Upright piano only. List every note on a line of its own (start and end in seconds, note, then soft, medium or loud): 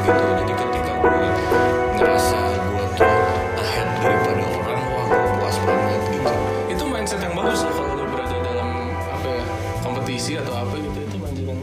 0.00 2.96 E2 medium
0.00 0.08 F#3 medium
0.00 0.08 B3 medium
0.00 0.08 E4 medium
0.00 0.09 B4 medium
0.08 0.99 F#3 medium
0.08 0.99 B3 medium
0.08 0.99 E4 medium
0.08 0.99 B4 medium
1.04 1.50 F#3 medium
1.04 1.50 B3 medium
1.04 1.50 E4 medium
1.04 1.50 B4 medium
1.51 1.98 F#3 medium
1.51 1.98 B3 medium
1.51 1.99 E4 soft
1.51 1.99 B4 medium
2.01 2.95 F#3 medium
2.01 2.96 B3 medium
2.01 2.96 E4 medium
2.01 2.96 B4 medium
3.00 7.39 F#1 medium
3.00 7.39 F#2 medium
3.00 3.98 A3 medium
3.00 3.99 C4 medium
3.00 3.99 F#4 medium
3.00 3.99 C5 medium
4.04 5.06 A3 medium
4.04 5.06 C4 medium
4.04 5.06 F#4 medium
4.04 5.07 C5 medium
5.11 5.64 A3 soft
5.11 5.64 C4 medium
5.11 5.64 F#4 soft
5.11 5.65 B4 medium
5.67 6.21 A3 soft
5.67 6.21 C4 soft
5.67 6.21 F#4 soft
5.67 6.22 C5 soft
6.25 7.37 A3 soft
6.25 7.37 C4 soft
6.25 7.37 F#4 soft
6.25 7.37 D5 medium
7.41 10.90 E2 soft
7.41 10.88 G3 soft
7.41 10.89 B3 soft
7.41 10.91 E4 soft
7.46 10.93 B4 medium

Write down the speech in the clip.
gitu jadi ketika gue ngerasa gue tuh head daripada orang wah gue puas banget gitu. Itu mindset yang bagus loh kalau lo berada dalam apa ya kompetisi atau apa gitu. Itu mindset yang